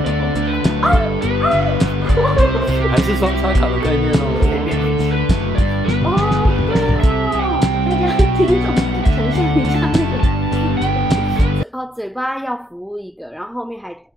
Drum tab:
HH |x-x-x-x-x-x-x-x-|x-x-x-x-x-x-x-x-|x-x-x-x---------|x-x-x-x-x-x-x-x-|
TB |----x-------x---|----x-------x---|----x-----------|----x-------x---|
SD |----o-------o---|----o-------o---|----o---o-oo--o-|----o-------o---|
T1 |----------------|----------------|---------o------|----------------|
T2 |----------------|----------------|-------------o--|----------------|
FT |----------------|----------------|---------------o|----------------|
BD |------o-------o-|o-------o-----o-|----o-o-----o---|o-------o-----o-|

HH |x-x-x-x-x-x-x-x-|
TB |----x-------x---|
SD |----o-------o---|
T1 |----------------|
T2 |----------------|
FT |----------------|
BD |------o-------o-|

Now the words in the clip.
个，后面插一个，还是双插卡的概念哦。可以变 H。哦，对哦，大家听众想象一下那个字母跟嘴哦，嘴巴要服务一个，然后后面还